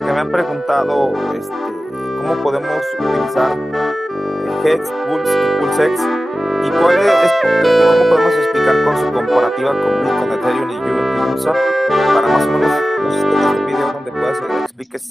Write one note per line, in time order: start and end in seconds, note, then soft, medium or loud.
0.00 0.35 D2 medium
0.00 0.18 A3 medium
0.00 0.18 D4 soft
0.00 0.18 F#4 medium
0.00 0.22 F#4 medium
0.21 0.28 G4 medium
0.29 0.39 A4 medium
0.36 0.55 A3 soft
0.36 0.55 D4 soft
0.36 0.55 F#4 medium
0.36 0.75 B4 medium
0.75 1.49 G1 medium
0.75 1.16 B4 medium
1.13 1.32 B3 medium
1.13 1.31 D4 soft
1.13 1.31 G4 medium
1.13 1.55 G4 medium
1.49 1.69 B3 soft
1.49 1.69 D4 soft
1.49 1.85 E4 medium
1.49 1.69 G4 medium
1.83 1.90 F#4 medium
1.89 2.61 C2 medium
1.89 2.43 G4 medium
2.24 2.43 C4 medium
2.24 2.43 E4 medium
2.24 2.43 G4 medium
2.54 2.62 B4 medium
2.61 2.80 C4 soft
2.61 2.80 E4 soft
2.61 2.79 G4 medium
2.61 2.97 C5 medium
2.98 3.23 D2 medium
2.98 3.28 A3 medium
2.98 3.29 D4 medium
2.98 3.28 G4 medium
2.98 3.37 G4 medium
3.34 3.83 D2 medium
3.34 3.53 A3 medium
3.34 3.53 D4 medium
3.34 3.53 F#4 medium
3.34 3.72 F#4 medium
3.73 3.91 A3 medium
3.73 3.91 D4 soft
3.73 3.91 F#4 medium
3.73 4.07 A4 medium
4.08 4.84 G1 medium
4.08 4.62 G4 medium
4.46 4.65 B3 medium
4.46 4.65 D4 soft
4.46 4.65 G4 medium
4.70 4.74 E4 medium
4.70 4.73 G4 medium
4.76 4.89 F#4 medium
4.76 4.88 A4 medium
4.85 5.04 B3 soft
4.85 5.03 D4 medium
4.85 5.03 G4 medium
4.85 5.24 G4 medium
4.85 5.23 B4 medium
5.22 5.95 G1 medium
5.22 5.65 G4 loud
5.22 5.61 B4 loud
5.59 5.78 B3 medium
5.59 5.78 D4 medium
5.59 5.78 G4 medium
5.59 5.81 G4 medium
5.64 5.83 D4 medium
5.80 5.98 D4 medium
5.80 5.97 F#4 medium
5.96 6.14 B3 medium
5.96 6.29 B3 medium
5.96 6.15 D4 medium
5.96 6.28 E4 medium
5.96 6.15 G4 medium
6.26 6.38 D4 medium
6.26 6.34 F#4 medium
6.33 7.04 G1 medium
6.33 6.73 E4 medium
6.33 6.71 G4 medium
6.69 6.87 C4 medium
6.69 6.87 E4 medium
6.69 6.87 G4 medium
6.69 6.89 G4 medium
6.69 6.88 B4 medium
6.88 7.00 A4 medium
6.88 6.98 C5 loud
6.97 7.07 B4 medium
6.97 7.06 D5 medium
7.05 7.23 C4 medium
7.05 7.24 E4 medium
7.05 7.23 G4 medium
7.05 7.46 C5 medium
7.05 7.44 E5 loud
7.42 8.15 A1 medium
7.42 7.63 A4 loud
7.42 7.62 C5 loud
7.64 8.17 E4 medium
7.64 8.18 B4 loud
7.78 7.97 C4 medium
7.78 7.97 E4 medium
7.78 7.97 A4 medium
8.15 8.34 C4 medium
8.15 8.34 E4 medium
8.15 8.54 E4 medium
8.15 8.34 A4 medium
8.15 8.53 A4 loud
8.54 9.27 D2 medium
8.54 8.93 F#4 medium
8.54 8.94 A4 loud
8.89 9.08 A3 medium
8.89 9.08 D4 medium
8.89 9.12 D4 medium
8.89 9.08 F#4 medium
8.89 9.11 F#4 medium
9.11 9.24 E4 medium
9.11 9.21 G4 medium
9.20 9.29 F#4 medium
9.20 9.27 A4 medium
9.27 9.47 A3 medium
9.27 9.47 D4 medium
9.27 9.47 F#4 medium
9.27 9.48 F#4 medium
9.27 9.46 B4 loud
9.47 9.60 G4 medium
9.47 9.58 B4 medium
9.59 9.70 A4 medium
9.59 9.67 C5 medium
9.65 10.40 G1 medium
9.65 10.07 G4 loud
9.65 10.05 B4 medium
10.03 10.22 B3 medium
10.03 10.22 D4 medium
10.03 10.44 D4 medium
10.03 10.42 G4 medium
10.03 10.22 G4 medium
10.41 10.60 B3 medium
10.41 10.74 B3 medium
10.41 10.59 D4 medium
10.41 10.72 E4 medium
10.41 10.59 G4 medium
10.71 10.80 D4 medium
10.71 10.81 F#4 medium
10.77 11.49 C2 medium
10.77 11.27 E4 loud
10.77 11.28 G4 medium
11.14 11.33 C4 medium
11.14 11.33 E4 medium
11.14 11.33 G4 medium
11.44 11.50 G4 medium
11.44 11.52 B4 medium
11.51 11.70 C4 medium
11.51 11.70 E4 medium
11.51 11.85 G4 medium
11.51 11.70 G4 medium
11.51 11.87 C5 loud
11.88 12.12 D2 medium
11.88 12.18 A3 medium
11.88 12.18 D4 medium
11.88 12.24 D4 loud
11.88 12.18 G4 loud
11.88 12.27 G4 loud
12.24 12.72 D2 loud
12.24 12.43 A3 medium
12.24 12.63 D4 medium
12.24 12.43 D4 medium
12.24 12.43 F#4 medium
12.24 12.64 F#4 medium
12.60 12.78 A3 medium
12.60 12.78 D4 medium
12.60 12.79 F#4 medium
12.60 12.99 F#4 medium
12.60 12.99 A4 medium
12.97 13.71 G1 loud
12.97 13.93 D4 loud
12.97 13.93 G4 medium
13.33 13.52 B3 medium
13.33 13.52 D4 medium
13.33 13.52 G4 medium
13.71 13.90 B3 medium
13.71 13.91 D4 medium
13.71 13.91 G4 medium
14.11 14.24 D2 medium
14.11 14.38 F#4 medium
14.11 14.37 A4 medium
14.41 14.46 E4 medium
14.41 14.44 G4 medium
14.48 14.66 A3 medium
14.48 14.66 D4 medium
14.48 14.66 F#4 medium